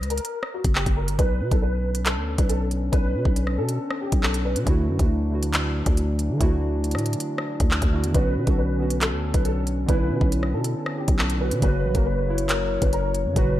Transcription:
0.00 C#2, closed hi-hat
0.10 A#4, closed hi-hat
0.18 closed hi-hat
0.25 closed hi-hat
0.43 cross-stick
0.54 F#4
0.64 F#1, kick, closed hi-hat
0.75 G4, clap
0.86 F#1, kick, closed hi-hat
0.97 A#4
1.08 G1, closed hi-hat
1.19 B1 D3 B3 C#4 B4, kick, closed hi-hat
1.41 B2
1.51 B1 A4, kick, closed hi-hat
1.62 B4
1.95 closed hi-hat
2.05 A4, clap, closed hi-hat
2.17 D2
2.38 B1 B4, kick, closed hi-hat
2.49 A4, closed hi-hat
2.71 closed hi-hat
2.92 B1 B4, kick, closed hi-hat
3.14 B2
3.25 B1, kick
3.36 closed hi-hat
3.47 cross-stick
3.58 B2 A4
3.69 closed hi-hat
3.91 cross-stick
4.01 G4
4.12 B1, kick, closed hi-hat
4.23 A4, clap
4.34 closed hi-hat
4.45 B4
4.56 B2, closed hi-hat
4.64 D2 D3 E3 F#3 A3 D4 E4, kick, closed hi-hat
4.69 F#4
4.88 F#2
4.97 D2 D3 A3 E4, kick, closed hi-hat
5.02 F#4
5.30 D3 A3 E4
5.35 F#4
5.43 closed hi-hat
5.54 clap, closed hi-hat
5.86 D2, kick, closed hi-hat
5.97 closed hi-hat
6.19 closed hi-hat
6.30 D3
6.38 D2 D3 A3 E4, kick, closed hi-hat
6.43 F#4
6.84 closed hi-hat
6.91 A2, cross-stick, closed hi-hat
6.98 closed hi-hat
7.06 closed hi-hat
7.13 closed hi-hat
7.20 closed hi-hat
7.38 cross-stick
7.60 D2, kick, closed hi-hat
7.71 clap
7.82 D2, kick, closed hi-hat
7.91 D3 A3 E4
7.96 F#4
8.04 E2, closed hi-hat
8.12 B1 D3 B3 C#4 B4, kick, closed hi-hat
8.17 F#4
8.36 B2
8.45 B1 D3 B3 C#4 A4, kick, closed hi-hat
8.50 F#4
8.58 B4
8.77 D3 B3 C#4
8.82 F#4
8.90 closed hi-hat
9.01 A4, clap, closed hi-hat
9.12 D2
9.34 B1 B4, kick, closed hi-hat
9.45 A4, closed hi-hat
9.67 closed hi-hat
9.86 B1 D3 B3 C#4 B4, kick, closed hi-hat
9.91 E4
10.10 B2
10.21 B1, kick
10.32 closed hi-hat
10.43 cross-stick
10.54 B2 A4
10.64 closed hi-hat
10.86 cross-stick
10.97 G4
11.08 B1, kick, closed hi-hat
11.19 A4, clap
11.30 closed hi-hat
11.38 D3 B3 C#4 B4
11.43 F#4
11.51 B2, closed hi-hat
11.60 F#1 C#3 F#3 A#3 C#4 B4 C#5, kick, closed hi-hat
11.65 F#4
11.84 A#1
11.93 F#1 C#3 F#3 A#3 A#4, kick, closed hi-hat
11.98 F#4
12.06 B4
12.25 C#3 F#3 A#3
12.30 E4
12.38 closed hi-hat
12.49 A#4, clap, closed hi-hat
12.81 F#1 B4, kick, closed hi-hat
12.93 A#4, closed hi-hat
13.15 closed hi-hat
13.25 F#2
13.33 F#1 A#2 C#3 F#3 B4, kick, closed hi-hat
13.38 F#4

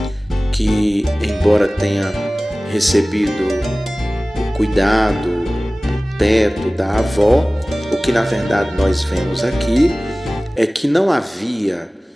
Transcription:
Already playing: G1
0.30 F#1 D3 A3 C4 F#4 A4
0.66 A1 D3 A3 C4 F#4 A4
0.89 muted upright bass stroke
1.03 D2 D3 F3 A#3 D4 G4 D5
1.29 D#5
1.40 F2 D3 F3 A#3 D4 G4
1.63 muted upright bass stroke
1.77 G2 D3 F3 A#3 D4 G4 D5
2.02 D5
2.13 A2 D3 F3 A#3 D4 F4 G4
2.38 C5
2.50 G2 D3 F3 A#3 D4 G4 A4
2.87 F2 D3 F3 A#3 D4 G4 A#4
3.23 D2 D3 F3 A#3 D4 G4 C5
3.50 D5
3.61 C2 D3 F3 A#3 D4 F4 G4 D#5
3.86 F5
3.98 A#1 D3 F3 A#3 D4 G4 A4
4.35 A1 D3 F3 A#3 D4 G4
4.72 G1 D3 F3 A#3 D4 G4
5.09 A1 D3 F3 A#3 D4 G4
5.45 A#1 D3 F3 A#3 D4 G4
5.82 C2 D3 F3 A#3 D4 G4
6.06 G4
6.20 D2 D3 F3 A#3 D4 F4 G4
6.56 F2 D3 F3 A#3 D4 G4
6.93 C2 C3 G3 A#3 D#4 G4 A#4
6.98 D5
7.21 D#5
7.30 D2 C3 G3 A#3 D#4 G4
7.67 D#2 C3 G3 A#3 D#4 G4
7.71 D5
7.92 D5
8.04 C2 C3 G3 A#3 D#4 G4
8.30 C5
8.41 D#2 C3 G3 A#3 D#4 G4
8.78 D2 C3 G3 A#3 D#4 G4 A#4
9.14 C2 C3 G3 A#3 D#4 G4 C5
9.38 D5
9.51 A#1 C3 G3 A#3 D#4 G4
9.76 F5
9.88 G1 D3 F3 A#3 D4 G4 A4
10.25 A1 D3 F3 A#3 D4 G4

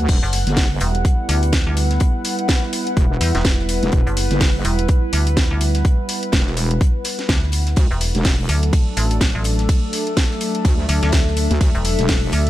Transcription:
Already playing: D4 A4 B4 F#5
0.08 E1 G3 B3 E4, kick, closed hi-hat, crash
0.23 F#1, closed hi-hat
0.33 closed hi-hat, open hi-hat
0.47 F#1 B4, snare, closed hi-hat
0.57 kick, snare, closed hi-hat, open hi-hat
0.80 E1, closed hi-hat, open hi-hat
0.95 closed hi-hat
1.05 kick, closed hi-hat
1.29 D2, closed hi-hat, open hi-hat
1.43 closed hi-hat
1.53 kick, snare, closed hi-hat
1.67 D2
1.77 closed hi-hat, open hi-hat
1.90 snare, closed hi-hat
2.00 kick, closed hi-hat
2.24 closed hi-hat, open hi-hat
2.39 closed hi-hat
2.48 kick, snare, closed hi-hat
2.63 snare
2.73 closed hi-hat, open hi-hat
2.87 closed hi-hat
2.97 E1, kick, closed hi-hat
3.21 E2, snare, closed hi-hat, open hi-hat
3.35 E1, snare, closed hi-hat
3.45 kick, snare, closed hi-hat
3.59 snare
3.69 closed hi-hat, open hi-hat
3.83 E1, snare, closed hi-hat
3.92 E1, kick, closed hi-hat
4.07 F#1, closed hi-hat
4.17 closed hi-hat, open hi-hat
4.30 F#1, snare, closed hi-hat
4.41 kick, snare, closed hi-hat, open hi-hat
4.65 E1, closed hi-hat, open hi-hat
4.79 closed hi-hat
4.88 kick, closed hi-hat
5.13 D2, closed hi-hat, open hi-hat
5.27 closed hi-hat
5.37 kick, snare, closed hi-hat
5.51 D2
5.61 closed hi-hat, open hi-hat
5.75 snare, closed hi-hat
5.85 kick, closed hi-hat
6.09 closed hi-hat, open hi-hat
6.23 closed hi-hat
6.32 E1, kick, snare, closed hi-hat
6.47 snare
6.57 closed hi-hat, open hi-hat
6.71 closed hi-hat
6.81 kick, closed hi-hat
7.04 snare, closed hi-hat, open hi-hat
7.19 snare, closed hi-hat
7.29 D2, kick, snare, closed hi-hat
7.43 snare
7.52 closed hi-hat, open hi-hat
7.66 snare, closed hi-hat
7.76 D2 F#3 A3 D4 A4, kick, closed hi-hat, ride
7.91 E1, closed hi-hat
8.01 closed hi-hat, open hi-hat
8.15 E1, snare, closed hi-hat
8.24 A4, kick, snare, closed hi-hat, open hi-hat, ride
8.49 D2, closed hi-hat, open hi-hat
8.63 closed hi-hat
8.73 kick, closed hi-hat, ride
8.97 A1, closed hi-hat, open hi-hat
9.11 closed hi-hat
9.21 kick, snare, closed hi-hat, ride
9.35 A1 E5
9.44 closed hi-hat, open hi-hat
9.59 snare, closed hi-hat
9.69 kick, closed hi-hat, ride
9.93 closed hi-hat, open hi-hat
10.07 closed hi-hat
10.17 kick, snare, closed hi-hat, ride
10.31 snare
10.41 closed hi-hat, open hi-hat
10.55 closed hi-hat
10.65 D2, kick, closed hi-hat, ride
10.88 D2, snare, closed hi-hat, open hi-hat
11.03 D2, snare, closed hi-hat
11.12 kick, snare, closed hi-hat, ride
11.27 snare
11.37 closed hi-hat, open hi-hat
11.50 D2, snare, closed hi-hat
11.61 D2, kick, closed hi-hat, ride
11.75 E1, closed hi-hat
11.85 closed hi-hat, open hi-hat
11.99 E1, snare, closed hi-hat
12.09 kick, snare, closed hi-hat, open hi-hat, ride
12.32 D2, closed hi-hat, open hi-hat

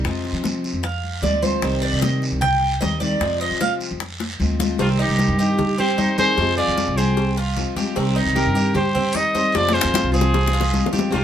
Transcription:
0.04 F2 C3 F3 G#3 C4 F4, high bongo, long guiro
0.25 high bongo, high conga
0.33 F3
0.44 high bongo, high conga, short guiro
0.64 high bongo, high conga, short guiro
0.73 F2
0.83 F5, muted steel-string acoustic guitar stroke, high bongo, high conga, long guiro
1.04 high conga
1.22 D2 F3 G#3 C4 F4 D5, high bongo, low bongo, high conga, short guiro
1.42 F3 G#3 C4 F4 C5, high bongo, high conga, short guiro
1.62 C2 C3 D#3 G3 C4 G4, high bongo, high conga, long guiro
1.82 D5, high bongo, high conga
1.93 C3
2.01 D#5, high bongo, high conga, short guiro
2.22 high bongo, short guiro
2.32 C2
2.41 G5, muted steel-string acoustic guitar stroke, high bongo, high conga, low conga, long guiro
2.62 high conga
2.81 D#2 D#3 G3 C4 G4 D#5, high bongo, low bongo, high conga, short guiro
3.00 D#3 G3 C4 G4 D5, high bongo, high conga, short guiro
3.20 F2 C3 F3 G#3 C4 F4, high bongo, high conga, long guiro
3.41 D#5, high bongo, high conga
3.51 F3
3.61 F5, high bongo, high conga, short guiro
3.80 high bongo, high conga, short guiro
3.91 F2
4.00 muted steel-string acoustic guitar stroke, high bongo, high conga, long guiro
4.20 high bongo, high conga
4.40 D2 F3 G#3 C4 F4, high conga, short guiro
4.59 F3 G#3 C4 F4, low bongo, high conga, short guiro
4.78 C2 C3 D#3 G3 C4 F4 G4, cowbell, high conga, long guiro
4.99 D#4 G4, high conga
5.09 C2
5.19 cowbell, high conga, short guiro
5.28 G2
5.38 D#4 G4, short guiro
5.58 muted steel-string acoustic guitar stroke, cowbell, high conga, low conga, long guiro
5.78 C4 G4 C5, high conga
5.98 D#3 G3 C4 D#4 G4, cowbell, high conga, short guiro
6.18 D#3 G3 C4 G4 G#4 C5, cowbell, high conga, short guiro
6.37 F2 C3 F3 G#3 C4 F4, cowbell, high conga, long guiro
6.57 F4 G#4 D5, high conga
6.68 F2
6.78 cowbell, high conga, short guiro
6.87 C2
6.97 C4 G#4 C5, short guiro
7.17 muted steel-string acoustic guitar stroke, cowbell, high conga, long guiro
7.37 F4, cowbell, high conga
7.57 F3 G#3 C4 F4, cowbell, high conga, short guiro
7.76 F3 G#3 C4 F4 G4, cowbell, high conga, short guiro
7.95 C2 C3 D#3 G3 C4 G4, cowbell, high conga, long guiro
8.16 D#4
8.26 C2
8.36 G4 A#4, cowbell, high conga, short guiro
8.46 G2
8.55 G4, short guiro
8.74 G4 C5, muted steel-string acoustic guitar stroke, cowbell, high conga, low conga, long guiro
8.95 C4, high conga, low conga
9.13 D#3 G3 C4 D#4 G4 C5 D#5, cowbell, high conga, short guiro
9.35 D#3 G3 C4 G4 C5, cowbell, high conga, short guiro
9.52 F2 C3 F3 G#3 C4 G#4 D5, cowbell, high bongo, high conga, long guiro
9.57 F4
9.68 G#4, high bongo
9.73 F4 C5, high conga
9.81 F2, high bongo
9.94 cowbell, high bongo, high conga, short guiro
10.04 C2
10.12 C4 F4 G#4, short guiro
10.21 low bongo
10.33 muted steel-string acoustic guitar stroke, cowbell, low bongo, high conga, long guiro
10.47 low bongo
10.53 F4, cowbell, high conga
10.61 low bongo
10.73 F3 G#3 C4 F4, cowbell, high conga, short guiro
10.86 low bongo
10.93 F3 G#3 C4 F4 G4, cowbell, high conga, short guiro
10.99 low bongo
11.11 C2 C3 D#3 G3 C4 F4, cowbell, high conga, long guiro
11.15 C4 G4

